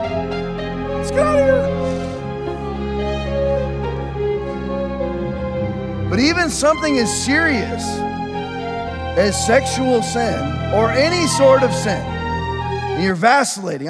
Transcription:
<<
  \new Staff \with { instrumentName = "Violin section" } { \time 4/4 \key f \minor \tempo 4 = 111 aes''4 aes''2 f''4 | aes''4 aes''4 aes''2 | aes''4 aes''4 g''4. r8 | c'''8 aes''8 g''8 f''8 aes''4 g''8 f''8 |
g''1 | c'''8 bes''8 aes''8 g''8 bes''4 aes''8 g''8 | }
  \new Staff \with { instrumentName = "Violin section" } { \time 4/4 \key f \minor f''8 f''8 ees''8 des''8 c''8 des''8 c''4 | r8 f'16 g'16 aes'8 ees''8 des''8 c''8 bes'8 aes'8 | des''4 c''2 r4 | c'''8 aes''8 g''8 f''8 aes''4 g''8 f''8 |
g''1 | c'''8 bes''8 aes''8 g''8 bes''4 aes''8 g''8 | }
  \new Staff \with { instrumentName = "Viola section" } { \time 4/4 \key f \minor << { aes'2. aes'4 | aes'4 aes'4 aes'4 g'4 | f'4 f'4 g'4. r8 | aes'4 bes'4 aes'4 bes'4 |
c''8 cis''8 c''8 bes'8 c''8 e''4.~ | e''4 c''4 bes'8 g'4. | } \\ { c'2 c'4 c'4 | f4 f4 f2 | f4 f4 e4. r8 | r1 |
r1 | r1 | } >> }
  \new Staff \with { instrumentName = "Cello section" } { \clef bass \time 4/4 \key f \minor f,1 | des,1 | c,4 c,16 des,16 ees,8 aes,8 g,8 f,8 e,8 | f,1 |
e,1~ | e,1 | }
  \new Staff \with { instrumentName = "Double bass section" } { \clef bass \time 4/4 \key f \minor f,,1 | des,1 | c,2.~ c,8 r8 | f,,1 |
e,,1~ | e,,1 | }
>>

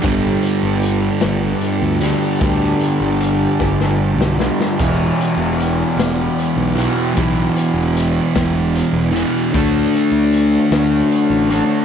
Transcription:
<<
  \new Staff \with { instrumentName = "String section" } { \time 6/8 \key e \dorian \tempo 4. = 51 << { <b g' a' d''>2.~ | <b g' a' d''>2.~ | <b g' a' d''>2.~ | <b g' a' d''>2. |
<a fis' cis''>2. | } \\ { r2. | r2. | e'2.~ | e'2. |
d'2. | } >> }
  \new Staff \with { instrumentName = "Distorted electric guitar" } { \clef bass \time 6/8 \key e \dorian <g, d g>2~ <g, d g>8 <g, d g>8 | <g, d g>2~ <g, d g>8 <g, d g>8 | <e, b, e>2~ <e, b, e>8 <e, b, e>8 | <e, b, e>2~ <e, b, e>8 <e, b, e>8 |
<d a d'>2~ <d a d'>8 <d a d'>8 | }
  \new Staff \with { instrumentName = "Fingered electric bass" } { \clef bass \time 6/8 \key e \dorian g,,8 r16 g,,8. g,,8 r16 d,8 r16 | d,8 r16 g,,8. g,,8. b,,8 r16 | e,,8 r16 e,,8. e,,8 r16 b,,8 r16 | b,,8 r16 e,,8. e,,8. e,,8 r16 |
d,8 r16 d,8. d,8 r16 a,,8 r16 | }
  \new DrumStaff \with { instrumentName = "Drums" } \drummode { \time 6/8 <hh bd>8 hh8 hh8 <hh sn>8 hh8 hh8 | <hh bd>8 hh8 hh8 <bd sn>16 sn8 sn16 sn16 sn16 | <cymc hh bd>8 hh8 hh8 <hh sn>8 hh8 hh8 | <hh bd>8 hh8 hh8 <hh bd sn>8 hh8 hh8 |
<hh bd>8 hh8 hh8 <hh sn>8 hh8 hh8 | }
>>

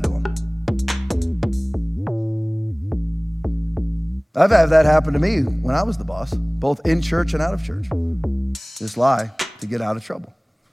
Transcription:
<<
  \new Staff \with { instrumentName = "808-style bass" } { \clef bass \time 4/4 \key a \minor \tempo 4 = 141 a,,4. c,4 e,8 gis,,16 c,8. | a,,8 a,16 a,4. c,16 a,16 a,,4~ a,,16 | a,,8. a,,8. c,16 r8. a,,8 gis,,16 a,,8. | a,,8 a,16 a,,4. gis,,16 a,,16 a,,8. r8 |
a,,8. a,,4~ a,,16 a,16 a,,16 e,8 gis,,16 c,8. | r1 | }
  \new DrumStaff \with { instrumentName = "Drums" } \drummode { \time 4/4 <hh bd>8 ss16 hh16 r8 bd16 hh16 <hc hh>8 <hh bd>16 hh16 r16 bd16 hho8 | r4 r4 r4 r4 | r4 r4 r4 r4 | r4 r4 r4 r4 |
r4 r4 r4 r4 | <cymc hh>8 hh16 hh16 r8 hh8 <hc hh>8 hh8 r4 | }
>>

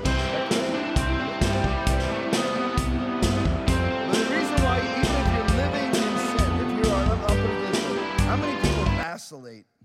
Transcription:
<<
  \new Staff \with { instrumentName = "Steel-string acoustic guitar" } { \time 4/4 \key c \major \tempo 4 = 133 <c e g c' e' c''>8. <g c' e' c''>16 <c e g c' e' c''>8 <g c' e' c''>16 <g c' e' c''>8 <g c' e' c''>16 <g c' e' c''>8 <c e g c' e' c''>16 <g c' e' c''>16 <g c' e' c''>8 | <c e g c' e' c''>8. <g c' e' c''>16 <c e g c' e' c''>8 <g c' e' c''>16 <g c' e' c''>8 <g c' e' c''>16 <g c' e' c''>8 <c e g c' e' c''>16 <g c' e' c''>16 <g c' e' c''>8 | <f g c' g' a'>8. <c' g' a'>16 <f g c' g' a'>8 <g c' g' a'>16 <g' a'>8 <c' g' a'>16 <g c' g' a'>16 <c' g' a'>16 <f g c' g' a'>16 <c' g' a'>16 <g c' g' a'>8 | <f g c' g' a'>8. <c' g' a'>16 <f g c' g' a'>8 <g c' g' a'>16 <c' g' a'>8 <c' g' a'>16 <g c' g' a'>8 <f g c' g' a'>16 <c' g' a'>16 <g c' g' a'>8 |
<g d' g' b'>8. <d' g' b'>16 <g d' g' b'>8 <g d' g' b'>8. <d' g' b'>16 <g d' g' b'>16 <d' g' b'>16 <g d' g' b'>16 <d' g' b'>16 <g d' g' b'>8 | }
  \new Staff \with { instrumentName = "Lead electric guitar" } { \time 4/4 \key c \major c'4. d'8 c'8 c'8 g8 g8~ | g8 a8 b8 b2 r8 | c'4 c'8 d'8 c'8 c'8 g8 g8~ | g8 a8 b8 b2 r8 |
g'4. e'8 d'8 f'4 e'8 | }
  \new Staff \with { instrumentName = "Overdriven electric guitar" } { \clef bass \time 4/4 \key c \major <c e g c' e'>4. <c e g c' e'>2~ <c e g c' e'>8 | <c e g c' e'>4. <c e g c' e'>2~ <c e g c' e'>8 | <f, c f a c' f'>4. <f, c f a c' f'>2~ <f, c f a c' f'>8 | <f, c f a c' f'>4. <f, c f a c' f'>2~ <f, c f a c' f'>8 |
<g, d g b d' g'>4. <g, d g b d' g'>2~ <g, d g b d' g'>8 | }
  \new Staff \with { instrumentName = "Fingered electric bass" } { \clef bass \time 4/4 \key c \major c,8 r4. c,8 r8 g,8 c,16 r16 | c,8 r4. c,8 r8 g,8 e,16 r16 | f,8 r4. f,8 r8 c,8 f,16 r16 | f,8 r4. f,8 r8 c,8 f,16 r16 |
g,8 r4. g,8 r8 d,8 g,16 r16 | }
  \new DrumStaff \with { instrumentName = "Drums" } \drummode { \time 4/4 <cymc bd>16 sn8. <hh sn>4 <hh bd>4 <hh bd sn>8 bd8 | <hh bd>16 sn8. <hh sn>4 <hh bd>4 <hh bd sn>8 bd8 | <hh bd>4 <hh sn>4 <hh bd>4 <hh bd sn>8 bd8 | <hh bd>4 <hh sn>4 <hh bd>4 <hh bd sn>8 bd8 |
<hh bd>4 <hh sn>4 <hh bd>4 <hh bd sn>8 bd8 | }
>>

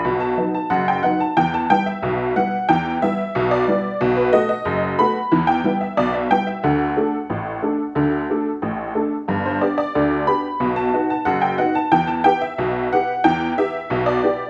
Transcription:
<<
  \new Staff \with { instrumentName = "Honky-tonk piano" } { \time 2/4 \key e \minor \tempo 4 = 91 b''16 a''8 a''16 fis''16 g''16 fis''16 a''16 | g''16 a''16 g''16 e''8. fis''8 | g''8 e''8. d''8. | r16 b'16 ees''16 ees''8. b''8~ |
b''16 g''8 e''16 d''16 e''16 g''16 e''16 | fis''2~ | fis''4 r4 | r16 c''16 d''16 d''8. b''8~ |
b''16 a''8 a''16 fis''16 g''16 fis''16 a''16 | g''16 a''16 g''16 e''8. fis''8 | g''8 e''8. d''8. | }
  \new Staff \with { instrumentName = "Honky-tonk piano" } { \time 2/4 \key e \minor <b,, b,>8 <fis b dis'>8 <fis,, fis,>8 <fis b dis'>8 | <e, e>8 <g b e'>8 <b,, b,>8 <g b e'>8 | <e, e>8 <g b e'>8 <b,, b,>8 <g b e'>8 | <b,, b,>8 <a b fis'>8 <fis,, fis,>8 <a b fis'>8 |
<e, e>8 <g b e'>8 <b,, b,>8 <g b e'>8 | <d, d>8 <a d' a'>8 <a,, a,>8 <a d' a'>8 | <d, d>8 <a d' a'>8 <a,, a,>8 <a d' a'>8 | <g,, g,>8 <b d' g'>8 <d, d>8 <b d' g'>8 |
<b,, b,>8 <b dis' fis'>8 <fis,, fis,>8 <b dis' fis'>8 | <e, e>8 <b e' g'>8 <b,, b,>8 <b e' g'>8 | <e, e>8 <b e' g'>8 <b,, b,>8 <b e' g'>8 | }
>>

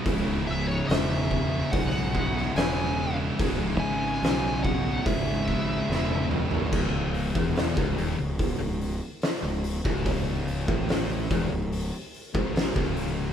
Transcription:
<<
  \new Staff \with { instrumentName = "Lead electric guitar" } { \time 4/4 \key cis \minor \tempo 4 = 72 r8 e''16 cis''16 e''4 fis''4 gis''8. r16 | r8 gis''4 fis''8 e''4. r8 | r1 | r1 | }
  \new Staff \with { instrumentName = "Distorted electric guitar" } { \clef bass \time 4/4 \key cis \minor <cis, gis, cis>2 <cis, gis, cis>2 | <cis, gis, cis>2 <cis, gis, cis>2 | r1 | r1 | }
  \new Staff \with { instrumentName = "Distorted electric guitar" } { \clef bass \time 4/4 \key cis \minor <cis, gis, cis gis e'>2~ <cis, gis, cis gis e'>8 <cis, gis, cis gis e'>8 <cis, gis, cis gis e'>4 | <cis, gis, cis gis e'>2~ <cis, gis, cis gis e'>8 <cis, gis, cis gis e'>8 <cis, gis, cis gis e'>4 | cis,8. e,8 cis,16 dis,16 cis,8 cis,8 r8 cis,8 cis,16~ | cis,8. a,8. e,16 cis,8 r8 gis,8 cis,8. | }
  \new Staff \with { instrumentName = "Distorted electric guitar" } { \clef bass \time 4/4 \key cis \minor <cis, gis, cis>1 | <cis, gis, cis>1 | cis,8. e,8 cis,16 dis,16 cis,8 cis,8 r8 cis,8 cis,16~ | cis,8. a,8. e,16 cis,8 r8 gis,8 cis,8. | }
  \new Staff \with { instrumentName = "Fingered electric bass" } { \clef bass \time 4/4 \key cis \minor cis,,4 e,,4 b,,4 e,,4 | cis,,8 gis,,8 b,,4 gis,,4 e,,4 | cis,,8. e,,8 cis,,16 dis,,16 cis,,8 cis,,8 r8 cis,,8 cis,,16~ | cis,,8. a,,8. e,,16 cis,,8 r8 gis,,8 cis,,8. | }
  \new DrumStaff \with { instrumentName = "Drums" } \drummode { \time 4/4 <hho bd>4 <hho sn>8 bd8 <hho bd>8 bd16 sn16 <hho sn>4 | <hho bd>4 <hho sn>8 bd8 <hho bd>8 bd8 sn16 tommh16 toml16 tomfh16 | <cymc bd>8 hho16 bd16 <hho sn>16 bd16 hho8 <hho bd>8 hho8 <hho sn>8 hho16 bd16 | <hho bd>8 hho16 bd16 <hho sn>8 <hho bd>8 hho8 hho16 bd16 <hho sn>16 bd16 hho8 | }
>>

